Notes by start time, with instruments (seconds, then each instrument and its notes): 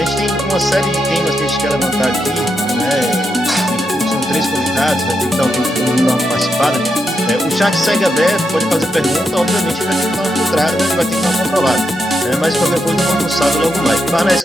Already playing: analog synth pad C#2 C#3 G#3 F4 G#4, violin section G#4
0.06 supersaw synth F5, closed hi-hat
0.17 supersaw synth G#4, closed hi-hat
0.28 supersaw synth G#4, closed hi-hat
0.39 supersaw synth C#5, closed hi-hat
0.50 violin section G#4, supersaw synth G#4, closed hi-hat
0.61 supersaw synth G#4, closed hi-hat
0.72 supersaw synth C#5, closed hi-hat
0.83 closed hi-hat
0.94 closed hi-hat
1.05 closed hi-hat
1.16 closed hi-hat
1.27 closed hi-hat
1.38 closed hi-hat
1.49 closed hi-hat
1.60 closed hi-hat
1.71 closed hi-hat
1.82 analog synth pad G#2 F#3 B3 D4, synth pluck F#3, violin section F#5, supersaw synth F#5, closed hi-hat, shaker
1.92 synth pluck G#3, supersaw synth G#4, closed hi-hat, shaker
2.03 synth pluck B3, supersaw synth G#4, closed hi-hat
2.14 synth pluck D4, supersaw synth E5, closed hi-hat, shaker
2.25 synth pluck G#3, supersaw synth G#4, closed hi-hat, shaker
2.36 synth pluck G#3, supersaw synth G#4, closed hi-hat, shaker
2.47 synth pluck F#3, supersaw synth F#5, closed hi-hat
2.58 synth pluck G#3, closed hi-hat, shaker
2.69 synth pluck B3, violin section G#5, closed hi-hat, shaker
2.80 synth pluck D4, closed hi-hat, shaker
2.91 synth pluck B3, closed hi-hat
3.02 synth pluck G#3, closed hi-hat, shaker
3.13 synth pluck F#3, closed hi-hat, shaker
3.24 synth pluck G#3, closed hi-hat, shaker
3.35 synth pluck B3, violin section A5, closed hi-hat
3.45 synth pluck D4, closed hi-hat, shaker
3.57 analog synth pad F#2 A3 C#4 A4, synth pluck F#3, supersaw synth A5, closed hi-hat, shaker
3.68 synth pluck A3, supersaw synth C#5, closed hi-hat, shaker
3.79 synth pluck C#4, supersaw synth C#5, closed hi-hat
3.89 synth pluck F#4, supersaw synth G#5, closed hi-hat, shaker
4.00 synth pluck A3, supersaw synth C#5, violin section G#5, closed hi-hat, shaker
4.11 synth pluck A3, supersaw synth C#5, closed hi-hat, shaker
4.22 synth pluck F#3, supersaw synth A5, closed hi-hat
4.33 synth pluck A3, closed hi-hat, shaker
4.44 synth pluck C#4, closed hi-hat, shaker
4.55 synth pluck F#4, closed hi-hat, shaker
4.66 synth pluck C#4, closed hi-hat
4.77 synth pluck A3, closed hi-hat, shaker
4.88 synth pluck F#3, closed hi-hat, shaker
4.99 synth pluck A3, closed hi-hat, shaker
5.10 synth pluck C#4, closed hi-hat
5.20 synth pluck F#4, closed hi-hat, shaker
5.32 analog synth pad B2 D4, synth pluck F#3, violin section D5, supersaw synth D5, closed hi-hat, shaker
5.43 synth pluck A3, supersaw synth F#4, closed hi-hat, shaker
5.54 synth pluck B3, supersaw synth F#4, closed hi-hat
5.65 synth pluck D4, supersaw synth C#5, closed hi-hat, shaker
5.76 synth pluck A3, supersaw synth F#4, closed hi-hat, shaker
5.86 synth pluck A3, supersaw synth F#4, closed hi-hat, shaker
5.98 synth pluck F#3, supersaw synth D5, closed hi-hat
6.09 synth pluck A3, closed hi-hat, shaker
6.19 synth pluck B3, violin section E5, closed hi-hat, shaker
6.30 synth pluck D4, closed hi-hat, shaker
6.41 synth pluck B3, closed hi-hat
6.52 synth pluck A3, closed hi-hat, shaker
6.63 synth pluck F#3, closed hi-hat, shaker
6.74 synth pluck A3, closed hi-hat, shaker
6.85 synth pluck B3, violin section G#5, closed hi-hat
6.96 synth pluck D4, closed hi-hat, shaker
7.07 analog synth pad A2 B3 C#4 A4, synth pluck E3, supersaw synth F#5, closed hi-hat, shaker
7.18 synth pluck F#3, supersaw synth A4, closed hi-hat, shaker
7.29 synth pluck A3, supersaw synth A4, closed hi-hat
7.40 synth pluck C#4, supersaw synth E5, closed hi-hat, shaker
7.51 synth pluck F#3, supersaw synth A4, violin section A5, closed hi-hat, shaker
7.62 synth pluck F#3, supersaw synth A4, closed hi-hat, shaker
7.73 synth pluck E3, supersaw synth C#5, closed hi-hat
7.84 synth pluck F#3, closed hi-hat, shaker
7.95 synth pluck A3, closed hi-hat, shaker
8.06 synth pluck C#4, closed hi-hat, shaker
8.17 synth pluck A3, closed hi-hat
8.27 synth pluck F#3, closed hi-hat, shaker
8.38 synth pluck E3, closed hi-hat, shaker
8.49 synth pluck F#3, closed hi-hat, shaker
8.60 synth pluck A3, closed hi-hat
8.71 synth pluck C#4, closed hi-hat, shaker
8.82 analog synth pad F#2 F#3 A3 C#4 C#5, synth pluck F#3, supersaw synth A4 F#5, kick, closed hi-hat, shaker
8.93 synth pluck A3, supersaw synth F#4, closed hi-hat, shaker
9.04 synth pluck C#4, supersaw synth F#4, open hi-hat
9.15 synth pluck F#4, supersaw synth C#5 E5, closed hi-hat, shaker
9.26 synth pluck A3, supersaw synth F#4, kick, closed hi-hat, shaker
9.37 synth pluck A3, supersaw synth F#4, closed hi-hat, shaker
9.48 synth pluck F#3, supersaw synth A4 F#5, open hi-hat
9.59 synth pluck A3, closed hi-hat, shaker
9.70 synth pluck C#4, kick, closed hi-hat, shaker
9.81 synth pluck F#4, closed hi-hat, shaker
9.92 synth pluck C#4, open hi-hat
10.02 synth pluck A3, closed hi-hat, shaker
10.14 synth pluck F#3, kick, closed hi-hat, shaker
10.25 synth pluck A3, closed hi-hat, shaker
10.35 synth pluck C#4, open hi-hat
10.46 synth pluck F#4, closed hi-hat, shaker
10.57 synth pluck F#3, supersaw synth F#5 A5, kick, closed hi-hat, shaker
10.68 synth pluck A3, supersaw synth C#5, closed hi-hat, shaker
10.79 synth pluck C#4, supersaw synth C#5, open hi-hat
10.90 synth pluck F#4, supersaw synth E5 G#5, closed hi-hat, shaker
11.01 synth pluck A3, supersaw synth C#5, kick, closed hi-hat, shaker
11.12 synth pluck A3, supersaw synth C#5, open hi-hat, shaker
11.23 synth pluck F#3, supersaw synth F#5 A5, open hi-hat
11.34 synth pluck A3, closed hi-hat, shaker
11.45 synth pluck C#4, kick, closed hi-hat, shaker
11.56 synth pluck F#4, closed hi-hat, shaker
11.67 synth pluck C#4, kick, open hi-hat
11.78 synth pluck A3, closed hi-hat, shaker
11.89 synth pluck F#3, kick, closed hi-hat, shaker
12.00 synth pluck A3, closed hi-hat, shaker
12.11 synth pluck C#4, open hi-hat
12.22 synth pluck F#4, closed hi-hat, shaker
12.33 analog synth pad C#2 C#3 G#3 F4 G#4, synth pluck F3, supersaw synth C#5 F5, kick, closed hi-hat, shaker
12.44 synth pluck G#3, supersaw synth G#4, closed hi-hat, shaker
12.55 synth pluck C#4, supersaw synth G#4, open hi-hat
12.65 synth pluck F4, supersaw synth F4 C#5, closed hi-hat, shaker
12.76 synth pluck G#3, supersaw synth G#4, kick, closed hi-hat, shaker
12.87 synth pluck G#3, supersaw synth G#4, closed hi-hat, shaker
12.98 synth pluck F3, supersaw synth C#5 F5, open hi-hat
13.09 synth pluck G#3, closed hi-hat, shaker
13.20 synth pluck C#4, kick, closed hi-hat, shaker
13.31 synth pluck F4, closed hi-hat, shaker
13.42 synth pluck C#4, open hi-hat
13.52 synth pluck G#3, closed hi-hat, shaker
13.64 synth pluck F3, kick, closed hi-hat, shaker
13.74 synth pluck G#3, closed hi-hat, shaker
13.86 synth pluck C#4, open hi-hat
13.97 synth pluck F4, closed hi-hat, shaker
14.07 synth pluck F3, supersaw synth C#5 F5, kick, closed hi-hat, shaker
14.18 synth pluck G#3, supersaw synth G#4, closed hi-hat, shaker
14.30 synth pluck C#4, supersaw synth G#4, open hi-hat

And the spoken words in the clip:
gente tem uma série de temas que a gente quer levantar aqui, né? E são três convidados, vai ter que dar um tempo para todo mundo dar uma participada. É, o chat segue aberto, pode fazer pergunta, obviamente vai ter que dar uma filtrada e vai ter que dar uma controlada. É, mas qualquer coisa, manda um salve logo mais. Barnes,